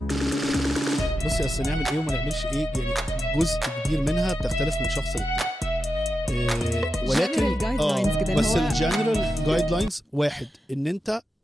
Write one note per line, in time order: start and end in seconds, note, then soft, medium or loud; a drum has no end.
0.00 0.30 C#2 loud
0.00 0.10 C#3 loud
0.00 0.54 E3 medium
0.00 1.00 G#3 medium
0.00 0.32 C#4 medium
0.00 0.10 E4 medium
0.10 0.53 C#3 medium
0.10 snare medium
0.10 closed hi-hat medium
0.16 snare medium
0.21 snare medium
0.27 snare medium
0.32 0.98 C#4 medium
0.32 snare medium
0.32 closed hi-hat medium
0.38 snare medium
0.43 snare medium
0.49 snare medium
0.54 0.75 C#2 loud
0.54 0.98 C#3 medium
0.54 snare medium
0.54 closed hi-hat medium
0.60 snare medium
0.65 snare medium
0.71 snare medium
0.76 0.98 E4 medium
0.76 snare loud
0.76 closed hi-hat medium
0.82 snare medium
0.82 closed hi-hat medium
0.87 snare loud
0.87 closed hi-hat medium
0.93 snare medium
0.98 1.30 D#1 loud
0.98 1.17 D#5 loud
0.98 closed hi-hat medium
0.98 impact medium
1.20 1.62 E5 medium
1.20 closed hi-hat medium
1.32 1.63 D#1 loud
1.32 closed hi-hat soft
1.43 closed hi-hat medium
1.65 1.86 D#1 loud
1.65 2.06 F#5 medium
1.65 closed hi-hat loud
1.87 clap loud
1.87 closed hi-hat medium
2.09 2.72 D#1 loud
2.09 2.27 E5 medium
2.09 closed hi-hat medium
2.31 2.72 D#5 medium
2.31 closed hi-hat medium
2.53 closed hi-hat medium
2.75 3.07 D#1 loud
2.75 3.06 C#5 loud
2.75 closed hi-hat medium
2.97 clap loud
2.97 closed hi-hat medium
2.97 open hi-hat medium
3.08 3.40 D#1 loud
3.08 3.17 D#5 medium
3.08 closed hi-hat soft
3.19 3.37 E5 medium
3.19 closed hi-hat medium
3.41 3.62 D#1 loud
3.41 3.60 D#5 medium
3.41 closed hi-hat loud
3.63 4.04 C#5 medium
3.63 clap loud
3.63 closed hi-hat medium
3.85 4.06 D#1 loud
3.85 closed hi-hat medium
4.07 4.31 D#1 loud
4.07 4.49 D#5 medium
4.07 closed hi-hat medium
4.29 4.40 C#1 loud
4.29 closed hi-hat medium
4.40 4.51 D#1 loud
4.51 4.83 E1 loud
4.51 4.70 E5 loud
4.51 closed hi-hat medium
4.73 5.15 E5 medium
4.73 closed hi-hat medium
4.84 5.08 E1 loud
4.84 closed hi-hat soft
4.96 closed hi-hat medium
5.06 5.17 F#1 loud
5.17 5.39 E1 loud
5.17 5.59 F#5 loud
5.17 closed hi-hat loud
5.39 clap loud
5.39 closed hi-hat medium
5.61 5.96 E1 loud
5.61 5.80 E5 medium
5.61 closed hi-hat medium
5.84 6.25 D#5 medium
5.84 closed hi-hat medium
5.95 6.13 G#1 loud
6.06 closed hi-hat medium
6.11 6.27 E1 loud
6.28 6.60 E1 loud
6.28 6.59 C#5 loud
6.28 closed hi-hat medium
6.50 clap loud
6.50 closed hi-hat medium
6.55 closed hi-hat medium
6.61 6.93 E2 loud
6.61 6.70 D#5 medium
6.61 closed hi-hat soft
6.66 closed hi-hat soft
6.72 6.90 E5 medium
6.72 closed hi-hat medium
6.83 cross-stick loud
6.94 7.15 E1 loud
6.94 7.12 D#5 medium
6.94 cross-stick medium
6.94 closed hi-hat loud
7.16 7.35 C#5 medium
7.16 clap loud
7.16 closed hi-hat medium
7.38 7.59 B1 loud
7.38 7.57 B4 medium
7.38 closed hi-hat medium
7.60 7.81 E1 loud
7.60 7.79 B4 medium
7.60 closed hi-hat medium
7.82 closed hi-hat medium
7.89 closed hi-hat medium
7.97 closed hi-hat medium
8.04 8.36 D#1 loud
8.04 8.47 D#3 loud
8.04 8.23 D#5 loud
8.04 closed hi-hat medium
8.26 9.37 F#3 medium
8.26 8.68 E5 medium
8.26 closed hi-hat medium
8.37 8.69 D#1 loud
8.37 closed hi-hat soft
8.48 8.91 D#3 medium
8.48 closed hi-hat medium
8.70 8.92 D#1 loud
8.70 9.81 A#3 medium
8.70 9.12 F#5 medium
8.70 closed hi-hat loud
8.92 9.35 D#3 medium
8.92 clap loud
8.92 closed hi-hat medium
9.14 9.78 D#1 loud
9.14 9.88 D#4 medium
9.14 9.33 E5 medium
9.14 closed hi-hat medium
9.37 9.79 D#3 medium
9.37 9.78 D#5 medium
9.37 closed hi-hat medium
9.59 9.88 D#5 medium
9.59 closed hi-hat medium
9.81 9.88 D#1 loud
9.81 9.88 D#3 medium
9.81 9.88 C#5 loud
9.81 closed hi-hat medium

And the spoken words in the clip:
بصي اصل نعمل إيه وما نعملش إيه يعني جزء كبير منها بتختلف من شخص للتاني إيه ولكن guidelines كده، بس ال general guidelines واحد إن أنت